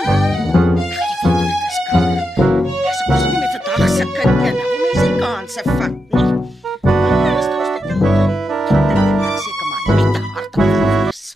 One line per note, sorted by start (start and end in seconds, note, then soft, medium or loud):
0.00 0.31 G5 medium
0.06 0.26 G1 medium
0.06 0.27 G1 soft
0.06 0.27 G2 soft
0.06 0.27 D3 soft
0.06 0.27 G3 soft
0.06 0.26 B3 soft
0.06 0.27 B3 soft
0.06 0.27 D4 soft
0.06 0.27 G4 soft
0.29 0.52 D#2 medium
0.33 0.55 F#5 medium
0.38 0.43 D2 soft
0.44 0.49 D#2 medium
0.49 0.54 E2 medium
0.53 0.73 F2 medium
0.53 0.74 F2 medium
0.53 0.74 F3 medium
0.53 0.73 B3 medium
0.53 0.74 B3 medium
0.53 0.73 C#4 medium
0.53 0.74 C#4 medium
0.53 0.73 F4 medium
0.53 0.74 G#4 medium
0.78 0.99 F5 medium
1.02 1.24 G#5 medium
1.23 1.43 F2 medium
1.23 1.43 F2 soft
1.23 1.44 F3 soft
1.23 1.43 B3 soft
1.23 1.44 B3 soft
1.23 1.43 C#4 soft
1.23 1.44 C#4 soft
1.23 1.43 F4 medium
1.23 1.44 G#4 soft
1.23 1.68 G#5 medium
1.72 2.17 F#5 medium
1.92 2.12 F2 medium
1.92 2.13 F2 medium
1.92 2.13 F3 soft
1.92 2.12 B3 medium
1.92 2.13 B3 soft
1.92 2.13 C#4 soft
1.92 2.13 F4 medium
1.92 2.13 G#4 soft
2.19 2.40 F5 medium
2.38 2.58 F#1 medium
2.38 2.58 F#2 medium
2.38 2.58 E3 medium
2.38 2.58 F#3 medium
2.38 2.58 A#3 medium
2.38 2.59 A#3 medium
2.38 2.58 C#4 medium
2.38 2.59 E4 medium
2.38 2.59 F#4 medium
2.65 2.85 C#5 medium
2.87 3.09 F#5 medium
3.07 3.27 C#2 medium
3.07 3.28 C#2 soft
3.07 3.28 C#3 medium
3.07 3.28 E3 soft
3.07 3.28 A#3 soft
3.07 3.28 C#4 soft
3.07 3.29 E4 medium
3.07 3.28 F#4 soft
3.07 3.29 F#4 medium
3.07 3.53 F#5 loud
3.64 3.93 D5 medium
3.77 3.97 F#1 medium
3.77 3.98 F#2 medium
3.77 3.98 E3 soft
3.77 3.98 F#3 medium
3.77 3.98 A#3 soft
3.77 3.99 C#4 soft
3.77 3.99 E4 soft
3.77 3.99 F#4 soft
3.96 4.26 C#5 medium
4.24 4.45 B1 medium
4.24 4.45 B2 medium
4.24 4.45 D3 medium
4.24 4.45 B3 medium
4.24 4.45 C#4 medium
4.24 4.45 D4 medium
4.24 4.45 F#4 medium
4.24 4.45 B4 medium
4.24 5.68 B4 medium
4.94 5.15 F#1 soft
4.94 5.15 F#2 soft
4.94 5.15 D3 soft
4.94 5.15 B3 soft
4.94 5.15 C#4 soft
4.94 5.16 C#4 soft
4.94 5.16 D4 soft
4.94 5.15 F#4 soft
4.94 5.16 B4 medium
5.65 5.86 B1 soft
5.65 5.87 B1 medium
5.65 5.86 B2 soft
5.65 5.86 D3 soft
5.65 5.86 B3 soft
5.65 5.86 C#4 soft
5.65 5.87 C#4 soft
5.65 5.87 D4 soft
5.65 5.86 F#4 soft
5.65 5.87 B4 soft
6.13 6.34 B1 medium
6.13 6.34 B2 medium
6.13 6.34 D3 medium
6.13 6.34 F#3 soft
6.13 6.34 B3 medium
6.13 6.35 D4 medium
6.13 6.34 F#4 medium
6.13 6.35 F#4 medium
6.64 6.74 A#4 medium
6.84 7.05 F#1 medium
6.84 7.05 F#2 medium
6.84 7.05 D3 medium
6.84 7.05 F#3 soft
6.84 7.05 B3 soft
6.84 7.05 B3 medium
6.84 7.05 D4 medium
6.84 7.76 D4 medium
6.84 7.05 F#4 medium
6.84 7.76 F#4 medium
6.84 7.35 B4 medium
7.08 7.29 B1 soft
7.08 7.29 B2 soft
7.08 7.29 D3 soft
7.08 7.29 F#3 soft
7.08 7.29 B3 soft
7.08 7.29 D4 soft
7.08 7.29 F#4 soft
7.35 7.56 C#5 medium
7.59 7.82 E5 medium
7.80 8.02 F1 soft
7.80 7.92 D5 medium
7.85 7.91 E2 soft
7.91 7.97 F2 soft
7.96 8.02 F#2 medium
8.01 8.21 G1 medium
8.01 8.22 G1 medium
8.01 8.21 G2 medium
8.01 8.21 D3 medium
8.01 8.21 G3 medium
8.01 8.21 B3 medium
8.01 8.22 B3 medium
8.01 8.22 E4 medium
8.01 8.47 E4 medium
8.01 8.22 E4 medium
8.01 8.22 G4 medium
8.01 8.25 C#5 medium
8.28 8.51 B4 medium
8.49 9.38 D4 soft
8.49 9.38 E4 soft
8.49 9.39 A#4 medium
8.70 8.91 D2 medium
8.70 8.92 D2 medium
8.70 8.91 D3 medium
8.70 8.91 G3 soft
8.70 8.91 B3 medium
8.70 8.92 B3 medium
8.70 8.91 E4 medium
8.70 8.92 E4 medium
8.70 8.92 G4 medium
8.93 9.14 G1 soft
8.93 9.15 G1 medium
8.93 9.14 G2 soft
8.93 9.14 D3 soft
8.93 9.14 G3 soft
8.93 9.14 B3 soft
8.93 9.16 B3 soft
8.93 9.14 E4 soft
8.93 9.15 E4 soft
8.93 9.16 G4 medium
8.93 9.06 B5 medium
9.20 9.41 D6 medium
9.43 9.89 C#6 medium
9.87 10.07 G#1 medium
9.87 10.08 G#1 medium
9.87 10.08 G#2 medium
9.87 10.08 E3 medium
9.87 10.08 G#3 medium
9.87 10.08 B3 medium
9.87 10.08 E4 medium
9.87 10.08 F#4 medium
9.87 10.23 B5 medium
10.36 10.46 B4 medium
10.56 10.77 G#1 medium
10.56 10.77 G#2 medium
10.56 10.77 E3 medium
10.56 10.77 G#3 medium
10.56 10.77 B3 soft
10.56 10.78 E4 medium
10.56 11.11 E4 medium
10.56 10.77 F#4 medium
10.56 10.78 F#4 medium
10.56 11.11 F#4 medium
10.56 11.02 C#5 medium
10.79 11.00 G#1 medium
10.79 11.01 G#1 soft
10.79 11.01 G#2 soft
10.79 11.01 E3 soft
10.79 11.00 G#3 soft
10.79 11.01 G#3 soft
10.79 11.01 B3 soft
10.79 11.00 E4 soft
10.79 11.01 F#4 medium
10.79 11.01 F#4 soft
11.06 11.11 D5 medium